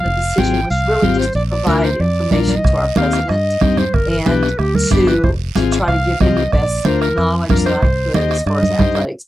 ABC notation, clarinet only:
X:1
M:4/4
L:1/8
Q:1/4=185
K:Cm
V:1 name="Clarinet"
f2 g2 f3 c | d d B c d2 d e- | e2 f2 e3 c | B B =B2 G _B G =B |
c z3 f2 e2 | d2 c B2 z B c- | c2 e2 e4 |]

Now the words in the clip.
the decision was really just to provide information to our president and to to try to give him the best knowledge that I could as far as athletics.